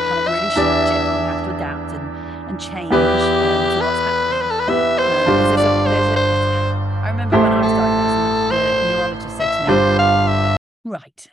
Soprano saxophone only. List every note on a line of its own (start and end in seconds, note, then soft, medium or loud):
0.00 0.29 B4 medium
0.28 1.45 E5 loud
2.92 3.82 G4 medium
3.81 4.34 B4 loud
4.33 4.43 C5 medium
4.41 4.52 B4 medium
4.50 4.61 A4 medium
4.60 4.70 B4 medium
4.69 5.00 E5 loud
4.98 5.56 C5 loud
5.57 5.88 D5 medium
5.86 6.16 C5 medium
6.16 6.71 C5 medium
7.63 8.53 A4 medium
8.51 9.10 C5 loud
9.40 9.70 E5 medium
9.69 9.98 C5 medium
9.99 10.29 F5 loud
10.28 10.57 E5 loud